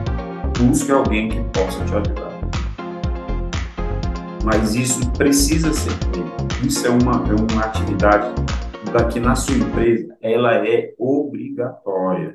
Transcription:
0.06 A#1 F3 A#3 C#4 G4, muted clean electric guitar stroke, kick
0.18 C#4 F4 A#4 C#5
0.31 C#4 F4 A#4 C#5
0.44 C#2, muted clean electric guitar stroke
0.56 A#1, muted clean electric guitar stroke, kick, snare, clap
0.68 muted clean electric guitar stroke
0.80 C#4 F4 A#4 C#5
0.93 F3 A#3 C#4 F4 A#4 C#5
1.05 muted clean electric guitar stroke, kick
1.18 muted clean electric guitar stroke
1.30 G#1 C#4 F4 A#4 C#5
1.43 muted clean electric guitar stroke
1.55 A#1, muted clean electric guitar stroke, kick, snare, clap
1.67 F3 A#3 C#4 F4 G#4 A#4 C#5
1.80 F1 F3 G#3 C4 F4
1.92 muted clean electric guitar stroke
2.04 muted clean electric guitar stroke, kick
2.17 C4 F4 G#4 C5
2.29 C4 F4 G#4 C5
2.41 F1, muted clean electric guitar stroke
2.54 G#1, muted clean electric guitar stroke, kick, snare, clap
2.66 muted clean electric guitar stroke
2.78 F3 G#3 C4 F4 G#4 C5
2.91 C4 F4 G#4 C5
3.03 F3 G#3 C4 F4, muted clean electric guitar stroke, kick
3.15 C4 F4 G#4 C5
3.28 F1 C4 F4 G#4 C5
3.41 muted clean electric guitar stroke
3.54 F2, kick, snare, clap
3.65 muted clean electric guitar stroke
3.78 F1 F3 G#3 C4 F4 G#4 C5
3.90 G1 C4 F4 G#4 C5
4.03 F1 F3 G#3 C4 F4, muted clean electric guitar stroke, kick, closed hi-hat
4.15 C4 F4 G#4 C5, closed hi-hat
4.27 C4 F4 G#4 C5
4.40 G#1, muted clean electric guitar stroke, closed hi-hat
4.52 C2, muted clean electric guitar stroke, kick, snare, clap, closed hi-hat
4.64 muted clean electric guitar stroke, closed hi-hat
4.77 C4 F4 G#4 C5
4.89 F3 G#3 C4 F4 G#4 C5, closed hi-hat
5.02 G#1, muted clean electric guitar stroke, kick, closed hi-hat
5.14 F1, muted clean electric guitar stroke, closed hi-hat
5.26 C4 F4 G#4 C5
5.39 G#1, muted clean electric guitar stroke, closed hi-hat
5.51 muted clean electric guitar stroke, kick, snare, closed hi-hat
5.64 F1 F3 G#3 C4 F4 G#4 C5, snare, closed hi-hat
5.76 F2, snare
5.88 muted clean electric guitar stroke, snare, closed hi-hat
6.01 A#1 F3 A#3 C#4 F4, muted clean electric guitar stroke, kick, closed hi-hat
6.13 C#4 F4 A#4 C#5, closed hi-hat
6.26 C#4 F4 A#4 C#5
6.38 C#2, muted clean electric guitar stroke, closed hi-hat
6.51 A#1, muted clean electric guitar stroke, kick, snare, clap, closed hi-hat
6.63 muted clean electric guitar stroke, closed hi-hat
6.75 F3 A#3 C#4 F4 A#4 C#5
6.88 C#4 F4 A#4 C#5, closed hi-hat
7.00 F3 A#3 C#4 F4, muted clean electric guitar stroke, kick, closed hi-hat
7.13 C#4 F4 A#4 C#5, closed hi-hat
7.25 A#1 C#4 F4 A#4 C#5
7.37 muted clean electric guitar stroke, closed hi-hat
7.50 A#2, muted clean electric guitar stroke, kick, snare, clap, closed hi-hat
7.62 muted clean electric guitar stroke, closed hi-hat
7.75 F2 F3 A#3 C#4 F4 A#4 C#5
7.87 G#1 C#4 F4 A#4 C#5, closed hi-hat
7.99 A#1 F3 A#3 C#4 F4, kick, closed hi-hat
8.12 C#4 F4 A#4 C#5, closed hi-hat
8.24 C#4 F4 A#4 C#5
8.37 C#2, closed hi-hat
8.49 A#1, muted clean electric guitar stroke, kick, snare, clap, closed hi-hat
8.61 muted clean electric guitar stroke, closed hi-hat
8.74 C#4 F4 A#4 C#5
8.86 F3 A#3 C#4 F4 G4 A#4 C#5, closed hi-hat
8.99 kick, closed hi-hat
9.11 muted clean electric guitar stroke, closed hi-hat
9.23 G#1 C#4 F4 A#4 C#5
9.36 muted clean electric guitar stroke, closed hi-hat
9.49 A#1, muted clean electric guitar stroke, kick, snare, clap, closed hi-hat
9.61 F3 A#3 C#4 F4 G#4 A#4 C#5, closed hi-hat
9.73 F1 F3 G#3 C4 F4

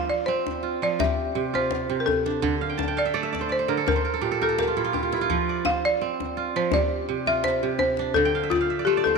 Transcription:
Already playing: F3 D4 F4 G4 C5 D5 F5
0.10 D5
0.26 C4 C5
0.47 djembe slap, djembe tone
0.63 F4
0.82 F3 D5, djembe slap
0.99 G4 E5, djembe slap, djembe tone, djembe bass
1.35 C3
1.54 F4 C5, djembe tone
1.71 djembe slap
1.90 C3
2.00 A#4
2.06 A4, djembe slap, djembe tone
2.26 D4, djembe slap
2.42 D3, djembe slap, djembe bass
2.61 F5
2.70 G5
2.78 A5, djembe slap, djembe tone
2.88 G5
2.97 D5 F5
3.05 E5
3.14 A3 D5
3.23 E5
3.33 D5, djembe slap, djembe tone
3.41 C5
3.49 C5 D5
3.59 C5
3.68 D3 A#4
3.77 A4
3.86 A#4, djembe slap, djembe tone, djembe bass
3.96 C5
4.05 A#4
4.14 A4
4.21 A#2 G4
4.32 A4
4.41 A4 A#4, djembe tone
4.49 A4
4.58 G4 A#4, djembe slap
4.68 F4
4.77 A#2 E4
4.84 F4
4.93 G4, djembe slap, djembe tone
5.03 F4
5.12 E4, djembe slap
5.21 F4
5.30 F3, djembe slap, djembe bass
5.49 D5
5.65 C5 F5, djembe slap, djembe tone
5.85 D5
6.01 C4
6.20 djembe slap, djembe tone
6.37 F4
6.56 F3 C5
6.72 G4 D5, djembe slap, djembe tone, djembe bass
7.09 C3
7.26 F4 E5, djembe tone
7.44 C5, djembe slap
7.63 C3
7.79 C5, djembe slap, djembe tone
7.97 D4, djembe slap
8.14 D3 A4, djembe bass
8.25 G5
8.34 F5, djembe slap
8.43 E5
8.50 F4 D5, djembe slap, djembe tone
8.61 F5
8.70 E5, djembe slap
8.79 D5
8.85 A3 G4 C5, djembe slap
8.97 D5
9.04 A4 C5, djembe slap, djembe tone

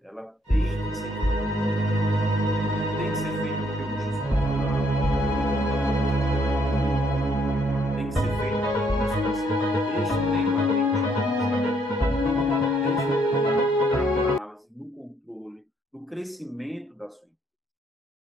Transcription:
0.50 G#1 G#2 G#3 D#4 B4 A#5, taiko
1.22 taiko
4.31 C#2 C#3 G#3 E4 B4 G#5, taiko
5.03 taiko
8.16 G#1 G#2 G#3 B4 D#5 G#5, taiko
8.39 G#2 B4
8.52 G#2 A#4 B4
8.62 G#2 B4 C#5 D#5
8.74 G#2 A#4 B4
8.89 taiko
8.99 G#2 A#4 B4
9.11 G#2 D#4 B4 D#5
9.24 G#2 A#4 B4
9.48 G#2 A#4 B4
9.60 G#2 B4 D#5
9.73 G#2 A#4 B4
9.96 G#2 A#4 B4
10.09 G#1 G#2 C#4 A#4 B4 D#5
10.33 G#2 B4
10.45 G#2 A#4 B4
10.56 G#2 G#4 B4 D#5
10.68 G#2 A#4 B4
10.93 G#2 A#4 B4
11.03 G#2 B3 B4 D#5
11.15 G#2 A#4 B4
11.39 G#2 A#4 B4
11.52 G#2 B4 D#5
11.65 G#2 A#4 B4
11.89 G#2 A#4 B4
12.00 C#2 C#3 C#4 B4 E5 G#5, taiko
12.24 C#3 B4 C#5
12.36 C#3 B4
12.47 C#3 A#4 B4 E5
12.60 C#3 B4
12.85 C#3 B4
12.97 C#3 G#4 B4 E5
13.08 C#3 B4
13.33 C#3 B4
13.44 C#3 G#4 B4 E5
13.56 C#3 B4
13.80 C#3 B4
13.91 C#2 C#3 F#4 B4 C#5 E5
14.16 C#3 B4 C#5
14.27 C#3 B4

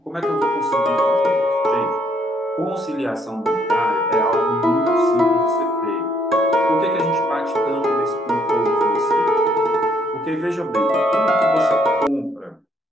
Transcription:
0.23 G#4
0.41 A#4
0.72 C#5
0.86 D#5
0.98 C#5
1.25 A#4
1.65 A4
3.46 A4
3.70 A#4
4.12 A4
4.33 G#4
4.63 E4
4.86 F4
5.19 E4
6.32 C#5
6.53 A#4
6.99 A#4
7.55 A4
7.84 G#4
8.29 A#4
8.49 A4
8.65 G#4
8.81 A#4
8.95 G#4
9.10 A#4
9.27 A4
9.37 A4
9.47 A4
9.57 A4
9.65 A4
9.74 A4
9.82 A4
10.74 C#5
10.89 E5
10.94 D#5
11.13 E5
11.28 F5
11.42 E5
11.56 D#5
11.71 C#5
11.85 A#4
12.02 A4

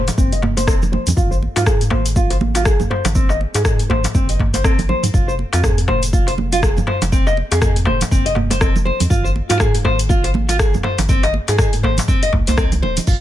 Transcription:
Already playing: F1
0.08 closed hi-hat, darbuka ka, low conga, cabasa
0.18 F1 C4, kick, mid tom, muted conga, high conga, cabasa
0.32 D#5, closed hi-hat, cabasa
0.42 mid tom, darbuka tek, high conga
0.57 C5, closed hi-hat, darbuka ka, muted conga, high conga, cabasa
0.67 C4, kick, cross-stick, cabasa
0.82 high conga, low conga, cabasa
0.92 C5, muted conga, high conga, low conga
1.07 F2, closed hi-hat, low conga, cabasa
1.17 G#1 F4, kick, mid tom, cabasa
1.31 C5, cabasa
1.43 muted conga
1.56 G#2 F4, closed hi-hat, darbuka tek, cabasa
1.66 G#4, kick, cross-stick, darbuka dum, cabasa
1.81 closed hi-hat, muted conga, cabasa
1.90 G#1 C5, darbuka tek, high conga, darbuka dum
2.06 closed hi-hat, cabasa
2.16 F4, kick, muted conga, high conga, cabasa
2.30 C5, closed hi-hat, darbuka ka, cabasa
2.41 high conga, low conga
2.55 F4, closed hi-hat, muted conga, darbuka tek, cabasa
2.65 G#4, kick, cross-stick, cabasa
2.80 mid tom, high conga, low conga, cabasa
2.90 C5, mid tom, muted conga, darbuka ka
3.05 G#1, closed hi-hat, darbuka ka, low conga, cabasa
3.15 C4, kick, cabasa
3.29 D#5, darbuka ka, cabasa
3.41 muted conga
3.54 G#2 G#4, closed hi-hat, darbuka tek, cabasa
3.65 kick, cross-stick, darbuka dum, cabasa
3.79 closed hi-hat, muted conga, cabasa
3.89 G#1 C5, high conga, darbuka tek, darbuka dum
4.04 closed hi-hat, darbuka ka, low conga, cabasa
4.14 G#1 C4, kick, mid tom, muted conga, high conga, cabasa
4.29 D#5, closed hi-hat, cabasa
4.39 kick, mid tom, high conga, darbuka tek
4.54 C5, closed hi-hat, muted conga, darbuka ka, high conga, cabasa
4.64 C4, kick, cross-stick, cabasa
4.79 closed hi-hat, high conga, low conga, cabasa
4.89 C5, muted conga, high conga, low conga
5.03 G#2, closed hi-hat, low conga, cabasa
5.14 F1 F4, kick, mid tom, cabasa
5.28 C5, cabasa
5.39 muted conga
5.53 F2 F4, closed hi-hat, darbuka tek, cabasa
5.63 G#4, kick, cross-stick, darbuka dum, cabasa
5.78 closed hi-hat, muted conga, cabasa
5.88 F1 C5, darbuka tek, high conga, darbuka dum
6.03 closed hi-hat, cabasa
6.13 F4, kick, muted conga, high conga, cabasa
6.27 C5, closed hi-hat, darbuka ka, cabasa
6.38 high conga, low conga
6.52 F4, closed hi-hat, muted conga, cabasa
6.63 G#4, kick, cross-stick, cabasa
6.77 mid tom, high conga, low conga, cabasa
6.87 C5, mid tom, darbuka ka, muted conga, darbuka tek
7.02 F1, closed hi-hat, darbuka ka, low conga, cabasa
7.12 C4, kick, cabasa
7.27 D#5, darbuka ka, cabasa
7.37 muted conga
7.51 F2 G#4, closed hi-hat, darbuka tek, cabasa
7.62 G#4, kick, cross-stick, darbuka dum, cabasa
7.76 closed hi-hat, muted conga, cabasa
7.85 F1 C5, darbuka tek, high conga, darbuka dum
8.01 closed hi-hat, darbuka ka, low conga, cabasa
8.11 F1 C4, kick, mid tom, muted conga, high conga, cabasa
8.26 D#5, closed hi-hat, cabasa
8.35 mid tom, darbuka tek, high conga
8.50 C5, closed hi-hat, darbuka ka, muted conga, high conga, cabasa
8.61 C4, kick, cross-stick, cabasa
8.76 high conga, low conga, cabasa
8.85 C5, muted conga, high conga, low conga
9.00 F2, closed hi-hat, low conga, cabasa
9.10 G#1 F4, kick, mid tom, cabasa
9.24 C5, cabasa
9.36 muted conga
9.49 G#2 F4, closed hi-hat, darbuka tek, cabasa
9.60 G#4, kick, cross-stick, darbuka dum, cabasa
9.75 closed hi-hat, muted conga, cabasa
9.84 G#1 C5, high conga, darbuka tek, darbuka dum
9.99 closed hi-hat, cabasa
10.09 F4, kick, muted conga, high conga, cabasa
10.24 C5, closed hi-hat, darbuka ka, cabasa
10.34 high conga, low conga
10.49 F4, closed hi-hat, muted conga, darbuka tek, cabasa
10.59 G#4, kick, cross-stick, cabasa
10.74 mid tom, high conga, low conga, cabasa
10.83 C5, mid tom, darbuka ka, muted conga
10.98 G#1, closed hi-hat, darbuka ka, low conga, cabasa
11.09 C4, kick, mid tom, cabasa
11.23 D#5, closed hi-hat, darbuka ka, cabasa
11.34 muted conga
11.48 G#2 G#4, closed hi-hat, darbuka tek, cabasa
11.58 G#4, kick, cross-stick, darbuka dum, cabasa
11.73 closed hi-hat, muted conga, cabasa
11.83 G#1 C5, high conga, darbuka tek, darbuka dum
11.98 closed hi-hat, darbuka ka, low conga, cabasa
12.08 C4, kick, mid tom, muted conga, high conga, cabasa
12.23 D#5, closed hi-hat, cabasa
12.33 C2, kick, mid tom, darbuka ka, high conga, darbuka tek
12.47 C2 C5, closed hi-hat, muted conga, darbuka ka, high conga, cabasa
12.58 C4, kick, cross-stick, cabasa
12.72 closed hi-hat, high conga, low conga, cabasa
12.82 D#1 C5, muted conga, high conga, low conga
12.97 closed hi-hat, low conga, cabasa
13.07 F1 F4, kick, mid tom, crash, cabasa

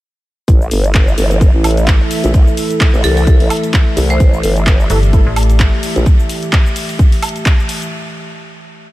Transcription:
0.48 A1 E3 A3 E4 A4 E5, kick, closed hi-hat, shaker
0.61 A4, shaker
0.71 G1, open hi-hat, shaker
0.84 closed hi-hat, shaker
0.91 E5, kick, closed hi-hat
0.95 clap, shaker
1.08 shaker
1.18 G1, open hi-hat, shaker
1.31 closed hi-hat, shaker
1.41 kick, closed hi-hat, shaker
1.54 A1
1.64 open hi-hat, high woodblock, shaker
1.71 closed hi-hat
1.77 closed hi-hat, shaker
1.88 kick, clap, closed hi-hat, shaker
2.11 open hi-hat, shaker
2.24 A#1, closed hi-hat, shaker
2.34 kick, closed hi-hat, shaker
2.48 shaker
2.57 open hi-hat, shaker
2.70 closed hi-hat, shaker
2.81 kick, clap, closed hi-hat, shaker
2.94 A1, shaker
3.04 C2 A4, open hi-hat, shaker
3.17 A4, open hi-hat, shaker
3.27 kick, closed hi-hat, shaker
3.40 A1, open hi-hat
3.50 open hi-hat, high woodblock, shaker
3.57 closed hi-hat
3.64 closed hi-hat, shaker
3.74 D5, kick, clap, closed hi-hat, shaker
3.97 C2, open hi-hat, shaker
4.10 C5, closed hi-hat, shaker
4.20 A1 G4, kick, closed hi-hat, shaker
4.34 shaker
4.43 G1, open hi-hat, shaker
4.57 closed hi-hat, shaker
4.67 kick, clap, closed hi-hat, shaker
4.80 shaker
4.90 G1 E3 A3 E4 A4, open hi-hat, shaker
5.03 closed hi-hat, shaker
5.13 E3 A3 E4 A4, kick, closed hi-hat, shaker
5.26 A1
5.36 open hi-hat, high woodblock, shaker
5.43 closed hi-hat
5.50 closed hi-hat, shaker
5.60 kick, clap, closed hi-hat, shaker
5.83 open hi-hat, shaker
5.96 A#1, closed hi-hat, shaker
6.06 kick, closed hi-hat, shaker
6.20 shaker
6.29 open hi-hat, shaker
6.43 closed hi-hat, shaker
6.53 kick, clap, closed hi-hat, shaker
6.66 shaker
6.76 open hi-hat, shaker
6.89 open hi-hat, shaker
6.99 kick, closed hi-hat, shaker
7.12 open hi-hat, shaker
7.22 open hi-hat, high woodblock, shaker
7.29 closed hi-hat
7.36 closed hi-hat, shaker
7.46 kick, clap, closed hi-hat, shaker
7.59 shaker
7.69 open hi-hat, shaker
7.82 closed hi-hat, shaker

